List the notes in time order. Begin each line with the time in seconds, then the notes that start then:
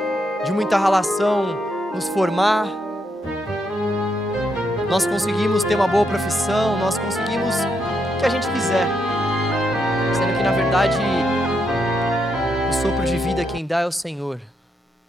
Already playing: C3 G#3 D#4 C5 D#5 G#5
0.16 D#3
0.39 C#3 D#5
0.59 C3 D#4 F#4 D#5 C6
0.82 C#3
1.03 D#3 G#4
1.26 C#3 F4 G4 F5 A#5
1.49 D#3
1.70 F3 F4
1.91 D#3 C4 D#4 C5 G#5
2.15 G3
2.37 F3
2.57 D#3 G3 A#3 D#5 G5
2.80 G3
3.03 F3
3.23 D#2 D#3 D#4
3.46 G1 G2 G3 G4
3.66 G#1 G#2 G#3 G#4
4.33 C2 C3 C4 C5
4.54 A#1 A#2 A#3 A#4
4.76 G#1 G#2 G#3 G#4
4.87 G2 G3 G4
4.91 G3
4.97 F1 F2 F3 F4
5.01 F4
5.19 G#1 G#2 G#3 G#4
5.23 G#3
5.62 F1 F2 F3 F4
5.84 F1 F2 G#3 C4 F4 F5
5.88 G#3
5.95 C4 G#4 G#5
6.06 G#3 F4 G4 F5
6.16 C4 G#4 G#5
6.28 G#3 F4 G#4 F5
6.39 C4 G#4 G#5
6.49 F1 F2 G#3 F4 F5
6.61 C4 G#4 G#5
6.71 G#3 F4 F5
6.82 C4 G#4 G#5
6.94 G#3 F4 A#4 F5
7.04 C4 G#4 G#5
7.13 G1 G2 G3 A#3 E4 A4 E5 G5
7.25 A#3 G4 A#5
7.36 G3 E4 G4 G5
7.46 A#3 F4 G4 A#5
7.57 G3 E4 G5
7.67 A#3 G4 A#5
7.79 F1 F2 F3 G#3 C4 F4 G#4 F5 G#5
7.91 G#3 G#4 C6
8.00 F3 F4 G#5
8.12 G#3 G#4 C6
8.21 F3 F4 G#5
8.33 G#3 G#4 C6
8.44 G1 G2 A#3 C4 E4 G4 G5
8.87 G#4
9.08 G#1 G#2 G#3 C4 F4 F5 C6
9.30 C4
9.51 D#4 C5
9.72 A#1 A#2 A#3 C#4 F4 G4 G5 A#5
10.05 F5
10.16 C5
10.37 C2 C3 A#3 C4 E4 E5 G5
10.59 C#5
10.81 E5
10.95 C#5
11.01 F1 F2 G#3 C4 F4 C5 F5 G#5
11.45 G#4
11.67 A#1 A#2 A#3 C#4 F4 G4 F5 A#5
12.11 F4
12.34 C2 C3 G3 C4 E4 G4 G5
13.04 C4
13.26 A#3
13.48 G#3